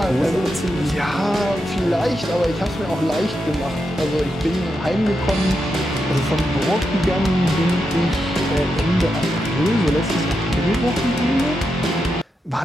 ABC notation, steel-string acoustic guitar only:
X:1
M:4/4
L:1/8
Q:1/4=138
K:Aphr
V:1 name="Steel-string acoustic guitar"
[^F,,^C,^F,A,^C^F] [F,A,CF] [F,A,CF]3 [F,A,CF] [F,,C,F,A,CF] [F,A,CF] | [A,,E,A,^CE] [A,CE] [E,A,CE]3 [A,CE] [A,,E,A,CE] [A,CE] | [F,,C,F,A,CF] [F,A,CF] [F,A,CF]3 [F,A,CF] [F,,C,F,A,CF] [F,A,CF] | z8 |
z8 | z8 | z8 |]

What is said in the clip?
also, sein zu müssen? Ja, vielleicht, aber ich habe es mir auch leicht gemacht. Also ich bin heimgekommen, also von Bord gegangen bin ich äh, Ende April, so letztes Aprilwochenende war